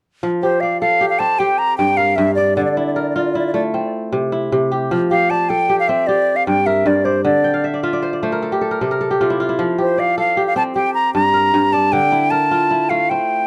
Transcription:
0.23 kora F3
0.42 kora G4, flute C5
0.61 kora D5, flute F5
0.81 kora A4, flute F5
1.01 kora G4
1.09 flute F5
1.19 kora C4, flute A5
1.39 kora G4, flute G5
1.58 flute A#5
1.77 kora G2, flute G5
1.97 kora A#4, flute F5
2.16 kora G2, flute E5
2.35 flute D5, kora D5
2.56 kora D3, flute D5
2.65 flute D5
2.71 flute D5
2.77 kora E4, flute D5
2.86 flute D5
2.94 kora A#4, flute D5
3.02 flute D5
3.09 flute D5
3.16 kora F4, flute D5
3.25 flute D5
3.32 kora E4, flute D5
3.39 flute D5
3.47 flute D5
3.54 kora A3, flute D5
3.74 kora C4
4.12 kora C3
4.32 kora E4
4.52 kora C3
4.72 kora G4
4.91 kora F3
5.11 kora G4, flute F5
5.30 kora D5, flute A5
5.49 kora A4, flute G5
5.69 kora G4
5.80 flute F5
5.88 kora C4, flute E5
6.07 kora G4, flute D5
6.36 flute F5
6.47 kora G2, flute G5
6.66 kora A#4, flute E5
6.86 kora G2, flute D5
7.05 flute C5, kora D5
7.25 kora D3, flute D5
7.44 kora G5
7.54 kora F5
7.64 kora E5
7.74 kora D5
7.83 kora F4 E5
7.93 kora D5
8.02 kora C5
8.13 kora D5
8.23 kora A3 C5
8.32 kora A#4
8.42 kora A4
8.52 kora G4
8.61 kora A4
8.71 kora A#4
8.81 kora C3 A4
8.91 kora A#4
9.01 kora A4
9.11 kora G4
9.21 kora C3 F4
9.30 kora E4
9.40 kora F4
9.49 kora E4
9.59 kora F3
9.78 kora G4, flute C5
9.98 kora D5, flute F5
10.18 kora A4, flute F5
10.37 kora G4
10.47 flute F5
10.56 kora C4, flute A5
10.75 kora G4, flute G5
10.94 flute A#5
11.14 kora G2, flute A#5
11.34 kora A#4
11.54 kora G2
11.73 kora D5, flute A5
11.92 kora D3, flute G5
12.12 kora E4
12.31 kora A#4, flute A5
12.51 kora F4
12.71 kora E4
12.89 kora A3, flute F5
13.10 kora C4, flute G5

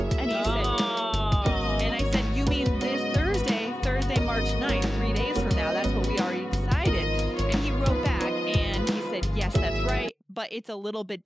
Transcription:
Already playing: upright piano F#3 A#3 E4
0.00 upright piano G#4
0.10 violin section E5, kick, closed hi-hat
0.31 snare, closed hi-hat
0.45 analog synth bass G#1, upright piano F#3 A#3 E4 G#4, closed hi-hat
0.61 violin section C#5, closed hi-hat
0.78 snare, closed hi-hat
0.97 closed hi-hat
1.12 analog synth bass G1, closed hi-hat
1.32 kick, closed hi-hat
1.44 analog synth bass G#1, upright piano G#2 F#3 B3 C#4 A#4, string section C#3 G#3 B3 F#4, violin section D#5, kick, closed hi-hat
1.79 closed hi-hat
1.99 analog synth bass G#1, violin section C#5, closed hi-hat
2.13 snare, closed hi-hat
2.46 upright piano G#2 F#3 B3 C#4 B4, violin section B4, kick, closed hi-hat
2.66 analog synth bass F#1, kick, closed hi-hat
2.80 upright piano G#2 F#3 B3 C#4 B4, violin section D#5, closed hi-hat
3.14 analog synth bass G#1, kick, closed hi-hat
3.34 violin section B4, closed hi-hat
3.48 snare, closed hi-hat
3.82 analog synth bass G1, closed hi-hat
4.02 closed hi-hat
4.15 analog synth bass G#1, upright piano G#2 F#3 B3 C#4 A#4, violin section D#5, kick, closed hi-hat
4.49 closed hi-hat
4.68 analog synth bass G#1, upright piano G#2 F#3 B3 C#4 A#4, violin section C#5, closed hi-hat
4.82 snare, closed hi-hat
5.16 violin section B4, closed hi-hat
5.35 analog synth bass F#1, upright piano G#2 F#3 B3 C#4 A#4, closed hi-hat
5.51 violin section D#5, kick, closed hi-hat
5.83 analog synth bass G#1, upright piano G#2 F#3 B3 C#4 B4, closed hi-hat
6.02 violin section B4, closed hi-hat
6.18 snare, closed hi-hat
6.52 analog synth bass G1, closed hi-hat
6.72 kick, closed hi-hat
6.86 analog synth bass G#1, string section D#3 G#3 B3 F4, upright piano F3 B3 D#4 A#4, violin section D#5, kick, closed hi-hat
7.19 closed hi-hat
7.37 analog synth bass G#1, violin section C#5, closed hi-hat
7.52 snare, closed hi-hat
7.86 upright piano F3 B3 D#4 B4, violin section B4, kick, closed hi-hat
8.06 analog synth bass F1, kick, closed hi-hat
8.20 upright piano F3 B3 D#4 B4, violin section D#5, closed hi-hat
8.54 analog synth bass G#1, kick, closed hi-hat
8.74 violin section B4, closed hi-hat
8.87 snare, closed hi-hat
9.22 analog synth bass G1, closed hi-hat
9.41 closed hi-hat
9.54 analog synth bass G#1, string section E3 G#4, upright piano F#3 A#3 E4 G#4, violin section E5, kick, closed hi-hat
9.89 closed hi-hat

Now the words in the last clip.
And he oh. said, and I said, You mean this Thursday, Thursday, March 9th, three days from now? That's what we already decided. And he wrote back and he said, Yes, that's right, but it's a little bit